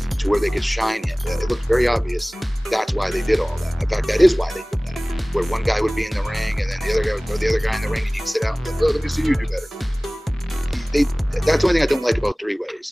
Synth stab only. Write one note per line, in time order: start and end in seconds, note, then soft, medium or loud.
0.00 0.45 G3 medium
0.00 0.45 E4 medium
0.00 0.45 F#4 medium
0.00 0.45 B4 loud
0.48 0.62 G3 medium
0.48 0.62 E4 medium
0.48 0.62 F#4 medium
0.48 0.62 D5 medium
0.81 0.92 G3 loud
0.81 0.92 E4 medium
0.81 0.92 F#4 medium
0.81 0.92 B4 loud
1.27 2.29 G3 medium
1.27 2.29 E4 medium
1.27 2.29 F#4 medium
1.27 2.29 B4 loud
2.33 2.46 G3 medium
2.33 2.46 E4 medium
2.33 2.46 F#4 medium
2.33 2.46 D5 medium
2.65 2.76 G3 loud
2.65 2.76 E4 medium
2.65 2.76 F#4 medium
2.65 2.76 B4 loud
3.12 4.14 G3 loud
3.12 4.14 E4 medium
3.12 4.14 F#4 medium
3.12 4.14 B4 loud
4.17 4.31 G3 medium
4.17 4.31 E4 medium
4.17 4.31 F#4 medium
4.17 4.31 D5 medium
4.50 4.61 G3 loud
4.50 4.61 E4 medium
4.50 4.61 F#4 medium
4.50 4.61 B4 loud
4.96 5.86 G3 loud
4.96 5.86 E4 medium
4.96 5.86 F#4 medium
4.96 5.86 B4 loud
5.88 5.99 G3 medium
5.88 5.99 E4 medium
5.88 5.99 F#4 medium
5.88 5.99 B4 loud
6.25 6.33 G3 medium
6.25 6.33 E4 medium
6.25 6.33 F#4 medium
6.25 6.33 A4 medium
6.34 6.78 G3 medium
6.34 6.78 E4 medium
6.34 6.78 F#4 medium
6.34 6.78 E5 medium
6.81 7.83 G3 loud
6.81 7.83 E4 medium
6.81 7.83 F#4 medium
6.81 7.83 B4 loud
7.87 8.00 G3 medium
7.87 8.00 E4 medium
7.87 8.00 F#4 medium
7.87 8.00 D5 medium
8.19 8.30 G3 loud
8.19 8.30 E4 medium
8.19 8.30 F#4 medium
8.19 8.30 B4 loud
8.65 9.68 G3 medium
8.65 9.68 E4 medium
8.65 9.68 F#4 medium
8.65 9.68 B4 loud
9.71 9.85 G3 medium
9.71 9.85 E4 medium
9.71 9.85 F#4 medium
9.71 9.85 D5 medium
10.04 10.15 G3 loud
10.04 10.15 E4 medium
10.04 10.15 F#4 loud
10.04 10.15 B4 loud
10.50 11.52 G3 loud
10.50 11.52 E4 medium
10.50 11.52 F#4 medium
10.50 11.53 B4 loud
11.56 11.70 G3 medium
11.56 11.70 E4 medium
11.56 11.70 F#4 medium
11.56 11.70 D5 medium
11.88 11.99 G3 loud
11.88 11.99 E4 medium
11.88 12.00 F#4 medium
11.88 11.99 B4 loud